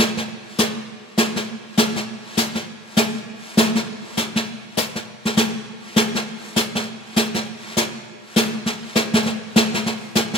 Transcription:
0.17 snare
0.29 brush sweep
0.58 snare, hi-hat pedal
0.89 brush sweep
1.17 snare, hi-hat pedal
1.36 snare
1.48 brush sweep
1.77 snare, hi-hat pedal
1.96 snare
2.07 brush sweep
2.37 snare, hi-hat pedal
2.55 snare
2.67 brush sweep
2.96 snare, hi-hat pedal
3.27 brush sweep
3.57 snare, hi-hat pedal
3.75 snare
3.88 brush sweep
4.17 snare, hi-hat pedal
4.36 snare
4.48 brush sweep
4.77 snare, hi-hat pedal
4.96 snare
5.08 brush sweep
5.25 snare
5.37 snare, hi-hat pedal
5.67 brush sweep
5.96 snare, hi-hat pedal
6.15 snare
6.27 brush sweep
6.56 snare, hi-hat pedal
6.75 snare
6.87 brush sweep
7.16 snare, hi-hat pedal
7.35 snare
7.47 brush sweep
7.76 snare, hi-hat pedal
8.06 brush sweep
8.36 snare, hi-hat pedal
8.66 brush sweep, snare
8.95 snare, hi-hat pedal
9.14 snare
9.26 brush sweep, snare
9.56 snare, hi-hat pedal
9.74 snare
9.86 brush sweep, snare
10.15 snare, hi-hat pedal
10.34 snare

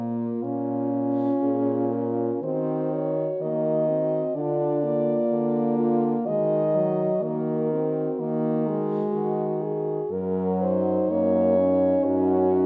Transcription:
Already playing: A#2 A#3 F4
0.43 A#2 C#4
0.93 F4
1.43 A#2 G#4
1.93 F4 A#4
2.43 D#3 C4 F#4 C5
2.93 F#4 C#5
3.41 D#3 A#3 D#5
3.88 C4 F#4
4.35 D3 D4 F4 D5
4.83 A#3 F4
5.30 D3
5.78 F4
6.26 D#3 G#3 F#4 D#5
6.75 F#3 F#4
7.23 D#3 A#3 A#4
7.72 C4 F#4
8.20 D#3 A#3
8.67 G#3 F#4
9.13 D#3 F#4
9.62 F#4 G#4
10.12 F#2 F#3 A#4
10.62 D#4 C5
11.10 F#2 A#3 C#5
11.58 C#4 D#4
12.05 F#2 F#4
12.50 D#4

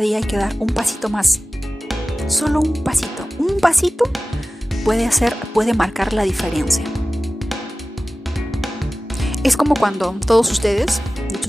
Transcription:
0.22 F#1 A3 C#4 E4 G#4, kick, closed hi-hat
0.40 closed hi-hat
0.51 closed hi-hat
0.69 A1, kick, closed hi-hat
0.78 snare, closed hi-hat
0.97 closed hi-hat
1.06 F#1, closed hi-hat
1.24 F#1, kick, closed hi-hat
1.34 F#1, closed hi-hat
1.53 F#1 C#4 F#4, closed hi-hat
1.62 C#4 G#4, closed hi-hat
1.81 E4 A4, closed hi-hat
1.91 A1 F#4 B4, snare, closed hi-hat
2.09 G#4 C#5, kick, closed hi-hat
2.18 D2 A3 C#4 E4 F#4, closed hi-hat
2.37 closed hi-hat
2.47 D2, kick, closed hi-hat
2.65 closed hi-hat
2.75 closed hi-hat
2.93 C#2, kick, closed hi-hat
3.03 snare, closed hi-hat
3.21 closed hi-hat
3.31 C#2, closed hi-hat
3.49 C#2, kick, closed hi-hat
3.59 D2, closed hi-hat
3.77 D2, closed hi-hat
3.87 closed hi-hat
4.05 D2, kick, closed hi-hat
4.15 snare, closed hi-hat
4.33 D3, kick, closed hi-hat
4.43 closed hi-hat
4.61 F1, closed hi-hat
4.71 F#1 A3 C#4 E4 G#4, kick, closed hi-hat, crash
4.89 closed hi-hat
4.99 closed hi-hat
5.17 A1, kick, closed hi-hat
5.27 snare, closed hi-hat
5.45 closed hi-hat
5.55 F#1, closed hi-hat
5.73 F#1, kick, closed hi-hat
5.83 F#1, closed hi-hat
6.02 F#1, snare, closed hi-hat
6.11 closed hi-hat
6.29 C#4 F#4, kick, closed hi-hat
6.39 A1 F#4 B4, snare, closed hi-hat
6.57 E4 A4, kick, closed hi-hat
6.67 D2 A3 C#4 E4 F#4, closed hi-hat
6.86 snare, closed hi-hat
6.95 D2, kick, closed hi-hat
7.13 closed hi-hat
7.24 closed hi-hat
7.41 C#2, kick, closed hi-hat
7.51 snare, closed hi-hat
7.70 closed hi-hat
7.79 C#2, closed hi-hat
7.98 C#2, kick, closed hi-hat
8.07 D2, closed hi-hat
8.26 D2, snare, closed hi-hat
8.36 A3 C#4 E4 F#4, kick, closed hi-hat
8.54 D2, kick, closed hi-hat
8.64 snare, closed hi-hat
8.82 D3, kick, closed hi-hat
8.92 closed hi-hat
9.10 A#1, snare, closed hi-hat
9.19 B1 A3 C#4 D#4 F#4, kick, closed hi-hat
9.38 closed hi-hat
9.48 closed hi-hat
9.66 C#2, kick, closed hi-hat
9.76 snare, closed hi-hat
9.94 closed hi-hat
10.04 B1, closed hi-hat
10.22 B1, kick, closed hi-hat
10.32 B1, closed hi-hat
10.50 B1, snare, closed hi-hat
10.60 closed hi-hat
10.78 kick, closed hi-hat
10.88 C#2, snare, closed hi-hat
11.06 kick, closed hi-hat
11.16 A1 B3 C#4 E4 G#4, closed hi-hat
11.34 snare, closed hi-hat

